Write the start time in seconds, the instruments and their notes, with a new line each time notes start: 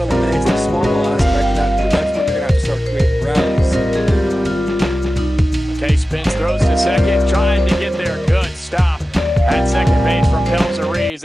Already playing: upright bass A#1, vibraphone C5
0.09 upright piano G3 C4 F4 A#4 D5 A#5, ride, low conga, maracas
0.32 upright piano G#5, ride, high conga, maracas
0.45 upright bass G#1, upright piano G#3 C#4 F#4 B4 D#5 F#5, snare, hi-hat pedal, ride, maracas
0.68 upright piano D#5, high conga, maracas
0.81 upright bass G#1, upright piano G#3 C#4 F#4 B4 D#5, ride, low conga, maracas
1.04 ride, maracas
1.17 upright bass G1, upright piano G3 C4 F4 A#4 F5, vibraphone F5, kick, crash, ride, maracas
1.41 vibraphone G5, maracas
1.55 vibraphone F5, ride, high conga, maracas
1.77 vibraphone D#5, snare, maracas
1.91 upright bass D2, snare, hi-hat pedal, ride, maracas
2.14 vibraphone D5, snare, maracas
2.27 vibraphone C5, ride, low conga, maracas
2.49 vibraphone A#4, kick, ride, maracas
2.63 upright bass A#1, ride, high conga, maracas
2.86 vibraphone C5, maracas
3.00 vibraphone A#4, kick, ride, maracas
3.22 high conga, maracas
3.35 upright bass D#2, upright piano G3 C4 F4 A#4 D#5, snare, hi-hat pedal, ride, maracas
3.58 vibraphone C5, kick, maracas
3.71 upright bass A1, upright piano G3 C4 F4 A#4 D#5, vibraphone A#4, ride, low conga, maracas
3.93 vibraphone G#4, snare, ride, maracas
4.07 upright bass G#1, upright piano G3 C4 F4 A#4 D5, vibraphone G4, kick, ride, maracas
4.30 maracas
4.45 vibraphone F4, ride, high conga, maracas
4.66 snare, maracas
4.79 upright bass C2, snare, hi-hat pedal, ride, maracas
5.02 snare, maracas
5.16 vibraphone D#4, ride, low conga, maracas
5.38 kick, ride, maracas
5.52 upright bass A#1, ride, high conga, maracas
5.75 maracas
5.89 kick, ride, maracas
6.11 high conga, maracas
6.24 upright bass G#1, vibraphone C5, snare, hi-hat pedal, ride, maracas
6.48 vibraphone D#5, maracas
6.59 upright bass C#2, upright piano G3 C4 F4 A#4 D#5, kick, ride, low conga, maracas
6.63 vibraphone F5
6.82 vibraphone D5, snare, ride, maracas
6.95 upright bass C2, upright piano G3 C4 F4 A#4 C5, kick, ride, maracas
7.05 upright piano D5
7.20 maracas
7.34 ride, high conga, maracas
7.56 vibraphone C5, snare, maracas
7.69 upright bass D#2, snare, hi-hat pedal, ride, maracas
7.92 snare, maracas
8.05 vibraphone A#4, ride, low conga, maracas
8.28 kick, ride, maracas
8.41 upright bass D2, ride, high conga, maracas
8.64 maracas
8.78 kick, ride, maracas
9.00 high conga, maracas
9.14 upright bass D#2, vibraphone D5, snare, hi-hat pedal, ride, maracas
9.36 vibraphone F5, kick, maracas
9.49 upright bass B1, upright piano G3 C4 F4 A#4 D5, vibraphone G5, ride, low conga, maracas
9.72 vibraphone G#5, snare, ride, maracas
9.85 upright bass A#1, upright piano G3 C4 F4 A#4 D5, kick, ride, maracas
10.10 maracas
10.23 kick, ride, high conga, maracas
10.45 vibraphone C5, snare, ride, maracas
10.58 upright bass F2, snare, hi-hat pedal, ride, maracas
10.82 snare, maracas
10.94 vibraphone D5, ride, low conga, maracas